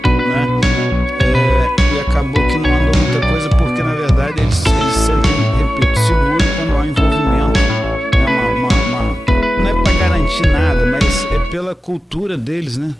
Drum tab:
CC |----------------|----------------|x---------------|----------------|
SD |----o-------o---|----o-----------|----o-------o---|----o-------o---|
T1 |----------------|------------o---|----------------|----------------|
T2 |----------------|--------------o-|----------------|----------------|
FT |----------------|---------------o|----------------|----------------|
BD |o---o---o---o---|o---o---o---o---|o---o---o---o---|o---o---o---o---|

CC |----------------|
SD |----o-------o---|
T1 |----------------|
T2 |----------------|
FT |----------------|
BD |o---o---o---o---|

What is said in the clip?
né? É, e acabou que não andou muita coisa porque na verdade eles eles se sentem, repito, seguro quando há envolvimento, né? Uma, uma, uma- não é para garantir nada, mas é pela cultura deles, né?